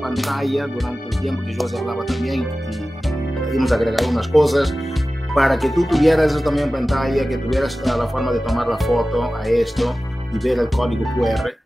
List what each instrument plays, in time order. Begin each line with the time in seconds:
Already playing: fingered electric bass E2, tonewheel organ G#3 D4 D5 F#5, upright piano G#3 D4 F#4 G#4
0.16 fingered electric bass G#2, snare, closed hi-hat
0.80 kick, closed hi-hat
1.12 fingered electric bass F#2, kick, closed hi-hat
1.74 upright piano F#4, closed hi-hat
1.78 upright piano G4
2.08 fingered electric bass E2, snare, closed hi-hat
2.41 upright piano C5
2.72 closed hi-hat
3.03 fingered electric bass D2, upright piano F#3 C4 E4 D5, tonewheel organ E4 F#4 A4 C5, kick, closed hi-hat
3.37 upright piano C5
3.68 kick, closed hi-hat
4.00 fingered electric bass E2, snare, closed hi-hat
4.64 upright piano F#3 C4 E4, kick, closed hi-hat
4.96 fingered electric bass C2, kick, closed hi-hat
5.29 upright piano B5
5.60 upright piano A5, closed hi-hat
5.89 upright piano F5, closed hi-hat
5.93 fingered electric bass B1, upright piano F#5, snare
6.57 closed hi-hat
6.88 fingered electric bass A1, upright piano G3 B3 C#4, tonewheel organ C#4 E4 G4 B4, kick, closed hi-hat
7.53 kick, snare, closed hi-hat
7.85 fingered electric bass G1, upright piano E5, snare, closed hi-hat
8.18 upright piano C#5
8.49 upright piano E5, kick, closed hi-hat
8.80 fingered electric bass A1, upright piano A4 C#5, kick, closed hi-hat
9.45 closed hi-hat
9.76 fingered electric bass B1, snare, closed hi-hat
10.41 closed hi-hat
10.71 fingered electric bass C#2, upright piano G3 B3 C#4, tonewheel organ C#4 E4 G4 B4, kick, closed hi-hat
11.05 upright piano A5
11.23 upright piano G5
11.36 upright piano E5, kick, closed hi-hat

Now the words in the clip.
pantalla durante el tiempo que yo se hablaba también y, hemos agregado unas cosas para que tú tuvieras eso también en pantalla, que tuvieras uh, la forma de tomar la foto a esto y ver el código QR,